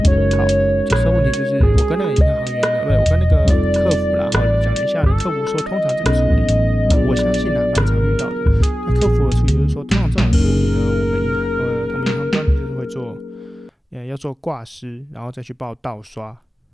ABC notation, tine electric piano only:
X:1
M:4/4
L:1/8
Q:"Swing 16ths" 1/4=70
K:F#
V:1 name="Tine electric piano"
[G,CDF=A^A]8 | [=G,=C_E=F=A]6 [^F,B,^CDA]2 | [F,B,=DEG]8 | [F,A,CDG]8 |]